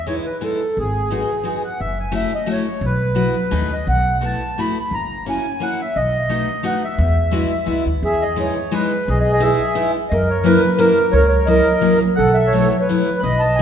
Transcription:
Already playing: upright bass E2
0.07 steel-string acoustic guitar G#3 B3 D#4 E4, accordion C#5
0.26 accordion B4
0.41 steel-string acoustic guitar G#3 B3 D#4 E4, accordion A4
0.77 upright bass G#1, accordion G#4
1.11 steel-string acoustic guitar G#3 B3 D#4 F#4
1.43 steel-string acoustic guitar G#3 B3 D#4 F#4, accordion G#5
1.57 accordion G#5
1.64 accordion F#5
1.80 upright bass F#1, accordion E5
1.99 accordion G#5
2.12 steel-string acoustic guitar A3 C#4 E4 F#4
2.16 accordion E5
2.35 accordion D#5
2.46 steel-string acoustic guitar A3 C#4 E4 F#4
2.52 accordion C#5
2.81 upright bass B1
2.86 accordion B4
3.15 steel-string acoustic guitar F#3 B3 E4 F#4
3.51 upright bass D#2, steel-string acoustic guitar A3 C#4 D#4 F#4
3.73 accordion D#5
3.87 upright bass B1, accordion F#5
4.21 steel-string acoustic guitar A3 B3 E4 F#4
4.25 accordion A5
4.58 steel-string acoustic guitar A3 B3 E4 F#4, accordion B5
4.80 accordion B5
4.91 upright bass F#1, accordion A#5
5.26 steel-string acoustic guitar A#3 C#4 E4 F#4, accordion G#5
5.60 steel-string acoustic guitar A#3 C#4 E4 F#4, accordion F#5
5.81 accordion E5
5.96 upright bass B1, accordion D#5
6.29 steel-string acoustic guitar A3 B3 D#4 F#4
6.63 steel-string acoustic guitar A3 B3 D#4 F#4, accordion F#5
6.84 accordion E5
6.98 upright bass E2
7.31 steel-string acoustic guitar G#3 B3 E4 F#4
7.66 upright bass C#2, steel-string acoustic guitar G#3 B3 E4 F#4
7.86 upright bass D#2
8.03 upright bass E2, accordion G#4 E5
8.22 accordion D#5
8.36 steel-string acoustic guitar G#3 B3 D#4 E4, accordion C#5
8.71 steel-string acoustic guitar G#3 B3 D#4 E4, accordion B4
9.08 upright bass B1, accordion G#4 D#5
9.20 accordion D#5
9.33 accordion D#5
9.40 steel-string acoustic guitar G#3 B3 D#4 E4, accordion E5
9.44 accordion G#4
9.75 steel-string acoustic guitar G#3 B3 D#4 E4
10.09 upright bass F#2, accordion D#5
10.13 accordion A#4
10.30 accordion C#5
10.44 steel-string acoustic guitar F#3 A#3 C#4 E4, accordion B4
10.78 steel-string acoustic guitar F#3 A#3 C#4 E4, accordion A#4
11.12 upright bass C#2, accordion A#4 C#5
11.28 accordion C#5
11.46 steel-string acoustic guitar F#3 A#3 C#4 E4, accordion A#4 D#5
11.81 steel-string acoustic guitar F#3 A#3 C#4 E4
12.15 upright bass B1, accordion A4 F#5
12.34 accordion E5
12.47 accordion C#5
12.53 steel-string acoustic guitar F#3 A3 B3 E4
12.80 accordion B4 C#5
12.89 steel-string acoustic guitar F#3 A3 B3 E4
13.20 upright bass B1, accordion D#5 B5
13.40 accordion A5
13.55 accordion G#5

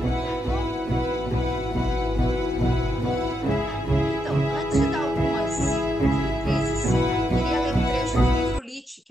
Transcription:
Already playing: grand piano C#4 C#5
0.03 synth drone G#1, double bass section B1, cello section B2, french horn section E3 F#4, viola section E4, violin section B4 F#5
0.46 double bass section B1, cello section B2, viola section E4, violin section B4 F#5
0.89 double bass section B1, cello section B2, viola section E4, violin section B4 F#5
1.32 double bass section B1, cello section B2, viola section E4, violin section B4 F#5
1.75 double bass section B1, cello section B2, viola section E4, violin section B4 F#5
2.18 double bass section B1, cello section B2, viola section E4, violin section B4 F#5
2.60 double bass section B1, cello section B2, viola section E4, violin section B4 F#5
3.03 double bass section B1, cello section B2, viola section E4, violin section B4 F#5
3.45 synth drone G#1, double bass section C#2, cello section C#3, french horn section E3 G#4, viola section E4, violin section G#4 E5
3.88 double bass section C#2, cello section C#3, viola section E4, violin section G#4 E5
4.31 double bass section C#2, cello section C#3, viola section E4, violin section G#4 E5
4.74 double bass section C#2, cello section C#3, viola section E4, violin section G#4 E5
5.17 double bass section C#2, cello section C#3, viola section E4, violin section G#4 E5, grand piano E5
5.60 double bass section C#2, cello section C#3, viola section E4, violin section G#4 E5
6.03 double bass section C#2, cello section C#3, viola section E4, violin section G#4 E5
6.45 double bass section C#2, cello section C#3, viola section E4, violin section G#4 E5
6.87 synth drone G#1, double bass section B1, cello section B2, french horn section E3 F#4, viola section E4, violin section B4 F#5
7.31 double bass section B1, cello section B2, viola section E4, violin section B4 F#5
7.74 double bass section B1, cello section B2, viola section E4, violin section B4 F#5
8.16 double bass section B1, cello section B2, viola section E4, violin section B4 F#5, grand piano D#6

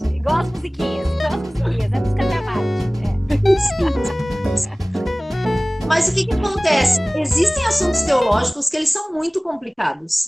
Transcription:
0.03 upright bass D2, brush sweep, snare
0.28 upright bass B1, grand piano F#3 B3 E4 F#4, snare, hi-hat pedal
0.43 snare
0.54 upright bass C#2, brush sweep, snare
0.79 upright bass E2, grand piano F#3 B3 E4 G#4, soprano saxophone C#5, snare, hi-hat pedal
1.04 upright bass D#2, brush sweep, snare
1.20 soprano saxophone D#5
1.29 upright bass C#2, grand piano F#3 B3 E4 G#4, snare, hi-hat pedal
1.43 snare
1.55 upright bass A#1, brush sweep, snare
1.79 upright bass G#1, snare, hi-hat pedal
1.94 grand piano G3 B3 C#4 F#4, snare
2.04 upright bass G1, brush sweep, snare
2.19 grand piano G3 B3 C#4 F#4, soprano saxophone C#5
2.29 upright bass A1, soprano saxophone B4, snare, hi-hat pedal
2.40 soprano saxophone A4, snare
2.49 soprano saxophone F#4
2.54 upright bass G#1, grand piano G#3 C#4 F#4 A#4, brush sweep, snare
2.79 upright bass A#1, snare, hi-hat pedal
2.94 snare
3.04 upright bass F#1, brush sweep, snare
3.30 upright bass G#1, snare, hi-hat pedal
3.45 soprano saxophone G5
3.55 upright bass A#1, soprano saxophone G#5, brush sweep, snare
3.63 upright bass G#1
3.70 upright bass E1, soprano saxophone E5
3.78 upright bass C#2, soprano saxophone C#5, hi-hat pedal, high tom
3.95 grand piano B3 C#4 G4 A#4, soprano saxophone B4
4.04 upright bass D#2, snare
4.19 mid tom
4.30 upright bass G2, snare, hi-hat pedal
4.44 grand piano G#3 C#4 F#4 C#5, kick, crash
4.54 upright bass G#2, brush sweep, snare
4.79 upright bass F#2, snare, hi-hat pedal
4.94 grand piano G#3 C#4 F#4 A#4, snare
5.05 upright bass D#2, soprano saxophone B4, brush sweep, snare
5.21 soprano saxophone D#4
5.30 upright bass B1, soprano saxophone F#4, snare, hi-hat pedal
5.44 grand piano F#3 B3 E4 A4, soprano saxophone A4
5.54 upright bass F#1, brush sweep, snare
5.80 upright bass A1, grand piano F#3 B3 E4 A4, snare, hi-hat pedal
5.95 snare
6.05 upright bass B1, brush sweep, snare
6.30 upright bass C2, grand piano A3 C4 D#4 F#4, snare, hi-hat pedal
6.45 muted upright bass stroke, snare
6.55 upright bass E2, soprano saxophone G#5, brush sweep, snare
6.69 grand piano F#3 B3 E4 G#4, soprano saxophone E5
6.80 upright bass F#2, soprano saxophone F#5, snare, hi-hat pedal
6.94 soprano saxophone E5, snare
7.06 upright bass G#2, soprano saxophone D#5, brush sweep, snare
7.20 soprano saxophone F#4
7.31 upright bass E2, soprano saxophone B4, snare, hi-hat pedal
7.44 soprano saxophone D#5
7.56 upright bass D#2, soprano saxophone C#5, brush sweep, snare
7.69 soprano saxophone D5
7.80 upright bass C#2, grand piano A3 C#4 D#4 F#4, soprano saxophone D#5, snare, hi-hat pedal
7.93 soprano saxophone E5, snare
8.05 upright bass D2, soprano saxophone F#5, brush sweep, snare
8.20 soprano saxophone C5, muted upright bass stroke
8.31 upright bass E2, grand piano F#3 B3 E4 B4, snare, hi-hat pedal

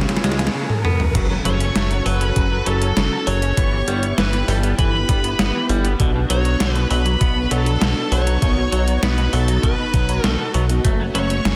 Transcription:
Already playing: supersaw synth B3 C#4 F4 G#4 C#5, riser
0.01 snare
0.09 clean electric guitar C#3, snare, closed hi-hat
0.17 snare
0.24 analog synth bass C#2, clean electric guitar F3 G#3, snare, closed hi-hat
0.32 snare
0.39 clean electric guitar C#3, snare, closed hi-hat
0.47 snare
0.54 clean electric guitar C#3
0.70 high tom
0.85 clean electric guitar B3, mid tom
1.00 mid tom
1.15 analog synth bass F#1, clean electric guitar C#3 F#3, supersaw synth C#4 F#4 A4, kick, closed hi-hat, crash, impact
1.30 clean electric guitar F#3
1.45 analog synth bass F#1, clean electric guitar F#3 C#4, lead electric guitar C#5, string machine C#6, closed hi-hat
1.60 clean electric guitar C#4, closed hi-hat
1.75 analog synth bass F#1, clean electric guitar F#3 A3, snare, closed hi-hat
1.91 clean electric guitar F#3, closed hi-hat
2.06 analog synth bass F#1, clean electric guitar F#3, lead electric guitar B4, string machine B5, open hi-hat
2.21 clean electric guitar C#4, closed hi-hat
2.36 analog synth bass F#1, clean electric guitar C#3 F#3, kick, closed hi-hat
2.51 clean electric guitar F#3
2.66 analog synth bass F#1, clean electric guitar F#3 C#4, lead electric guitar A4, string machine A5, closed hi-hat
2.81 clean electric guitar C#4, closed hi-hat
2.97 analog synth bass F#1, clean electric guitar C#3 F#3, snare, closed hi-hat
3.12 clean electric guitar F#3
3.27 analog synth bass F#1, clean electric guitar F#3, lead electric guitar C#5, string machine C#6, open hi-hat
3.42 clean electric guitar C#4, closed hi-hat
3.57 analog synth bass G1, clean electric guitar E3 B3, supersaw synth B3 E4 G4, kick, closed hi-hat
3.72 clean electric guitar E3
3.88 analog synth bass G1, clean electric guitar G3 B3, closed hi-hat
4.03 clean electric guitar B3, closed hi-hat
4.18 analog synth bass G1, clean electric guitar E3, lead electric guitar B4, string machine B5, snare, closed hi-hat
4.33 clean electric guitar E3, snare, closed hi-hat
4.48 analog synth bass G1, clean electric guitar E3 G3, lead electric guitar A4, string machine A5, open hi-hat
4.63 clean electric guitar B3, closed hi-hat
4.78 analog synth bass G1, clean electric guitar E3, lead electric guitar B4, string machine B5, kick, closed hi-hat
4.94 clean electric guitar E3
5.09 analog synth bass G1, clean electric guitar G3 B3, kick, closed hi-hat
5.24 clean electric guitar B3, closed hi-hat
5.39 analog synth bass G1, clean electric guitar E3 B3, snare, closed hi-hat
5.54 clean electric guitar E3
5.69 analog synth bass G1, clean electric guitar E3 G3, open hi-hat
5.84 clean electric guitar B3, closed hi-hat
6.00 analog synth bass B1, clean electric guitar B2 D3, supersaw synth D4 F#4, kick, closed hi-hat
6.15 clean electric guitar B2
6.30 analog synth bass B1, clean electric guitar F#3, lead electric guitar C#5, string machine C#6, closed hi-hat
6.45 clean electric guitar F#3, closed hi-hat
6.60 analog synth bass B1, clean electric guitar B2 D3, snare, closed hi-hat
6.73 clean electric guitar B2, lead electric guitar B4, string machine B5, closed hi-hat
6.91 analog synth bass B1, clean electric guitar B2 F#3, lead electric guitar B4, string machine B5, open hi-hat
7.06 clean electric guitar F#3, closed hi-hat
7.21 analog synth bass B1, clean electric guitar B2 B3, kick, closed hi-hat
7.36 clean electric guitar B2
7.51 analog synth bass B1, clean electric guitar F#3, lead electric guitar A4, string machine A5, closed hi-hat
7.66 clean electric guitar F#3, closed hi-hat
7.81 analog synth bass B1, clean electric guitar B2 D3, snare, closed hi-hat
7.97 clean electric guitar B2
8.12 analog synth bass B1, clean electric guitar B2 F#3, lead electric guitar C#5, string machine C#6, open hi-hat
8.27 clean electric guitar F#3, closed hi-hat
8.42 analog synth bass B1, clean electric guitar B2 D#3, supersaw synth D#4, kick, closed hi-hat
8.57 clean electric guitar B2
8.72 analog synth bass B1, clean electric guitar F#3, closed hi-hat
8.88 clean electric guitar F#3, closed hi-hat
9.03 analog synth bass B1, clean electric guitar B2 B3, lead electric guitar B4, string machine B5, snare, closed hi-hat
9.18 clean electric guitar B2, snare, closed hi-hat
9.33 analog synth bass B1, clean electric guitar B2 F#3, lead electric guitar A4, string machine A5, open hi-hat
9.48 clean electric guitar F#3, closed hi-hat
9.63 analog synth bass B1, clean electric guitar B2 D#3, lead electric guitar B4, string machine B5, kick, closed hi-hat
9.79 clean electric guitar B2
9.94 analog synth bass B1, clean electric guitar B2 F#3, kick, closed hi-hat
10.09 clean electric guitar F#3, closed hi-hat
10.24 analog synth bass B1, clean electric guitar B2 D#3, lead electric guitar A4, string machine A5, snare, closed hi-hat
10.39 clean electric guitar B2
10.54 analog synth bass B1, clean electric guitar F#3 B3, open hi-hat
10.69 clean electric guitar B2, closed hi-hat
10.85 analog synth bass F#1, clean electric guitar F#3 A3, supersaw synth A3, kick, closed hi-hat
11.00 clean electric guitar F#3
11.15 analog synth bass F#1, clean electric guitar F#3 C#4, lead electric guitar C#5, string machine C#6, closed hi-hat
11.30 clean electric guitar C#4, closed hi-hat
11.45 analog synth bass F#1, clean electric guitar C#3 F#3, snare, closed hi-hat

